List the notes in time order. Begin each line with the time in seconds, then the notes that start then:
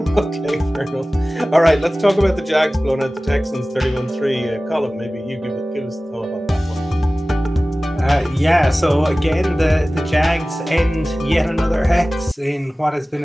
Already playing: E3 D4 G4 E5
0.06 E3 D4 G4 E5, kick, high agogo, shaker
0.14 F#5
0.22 shaker
0.33 shaker
0.48 cross-stick, snare, high agogo, shaker
0.60 kick, low woodblock, shaker
0.75 cross-stick, shaker
0.86 high agogo, shaker
1.03 shaker
1.13 E3 D4 G4 F#5, kick, shaker
1.29 shaker
1.40 cross-stick, high agogo, shaker
1.56 shaker
1.67 kick, snare, clap, low woodblock, shaker
1.83 high agogo, shaker
1.93 E3 D4 G4 F#5, shaker
2.10 snare
2.20 A3 G4 B4 C5, kick, high agogo, shaker
2.36 shaker
2.48 shaker
2.63 high agogo, shaker
2.74 kick, low woodblock, shaker
2.90 shaker
3.01 cross-stick, high agogo, shaker
3.17 cross-stick, shaker
3.27 A3 G4 B4 C5, kick, shaker
3.44 shaker
3.55 high agogo, shaker
3.70 shaker
3.81 kick, clap, low woodblock, shaker
3.96 cross-stick, high agogo, shaker
4.08 A3 G4 B4 D5, shaker
4.34 A3 G4 B4 C#5
4.43 D5
5.42 A3 G4 B4 C#5
5.50 D5
6.22 A3 G4 B4 D5
6.49 E2 E3 D4 G4 D5 F#5, kick, crash, high agogo, shaker
6.65 shaker
6.75 E3 D4 G4 F#5, shaker
6.91 D2, high agogo, shaker
7.03 kick, low woodblock, shaker
7.18 shaker
7.29 A1 E3 D4 G4 D5 F#5, cross-stick, high agogo, shaker
7.45 cross-stick, shaker
7.56 B1, kick, shaker
7.72 shaker
7.83 G4 D5 F#5, high agogo, shaker
7.98 D2, shaker
8.10 kick, clap, low woodblock, shaker
8.25 cross-stick, high agogo, shaker
8.37 E2, open hi-hat, shaker
8.63 E2 E3 D4 G4 D5 F#5, kick, high agogo, shaker
8.79 shaker
8.90 E2 E3 D4 G4 A4, shaker
9.05 cross-stick, snare, high agogo, shaker
9.17 kick, low woodblock, shaker
9.32 D2, cross-stick, shaker
9.43 E3 D4 F#4 G4 D5 F#5, high agogo, shaker
9.51 G4
9.59 B1, shaker
9.70 E2, kick, shaker
9.86 shaker
9.97 G4 D5 E5 F#5 B5 E6, cross-stick, high agogo, shaker
10.13 D2 A5 D6, shaker
10.24 F#5 G5 B5, kick, snare, clap, low woodblock, shaker
10.40 E5 A5, high agogo, shaker
10.51 D5 G5 A5, open hi-hat, shaker
10.67 B4 F#5, snare
10.77 A1 A3 G4 B4 C5 G5, kick, high agogo, shaker
10.93 shaker
11.04 A3 G4 B4 C5, shaker
11.20 G1, high agogo, shaker
11.31 kick, low woodblock, shaker
11.47 shaker
11.58 G1 A3 G4 B4 C5 G5, cross-stick, high agogo, shaker
11.74 cross-stick, shaker
11.85 A1, kick, shaker
12.01 shaker
12.11 B4 C5 G5, high agogo, shaker
12.27 B1, shaker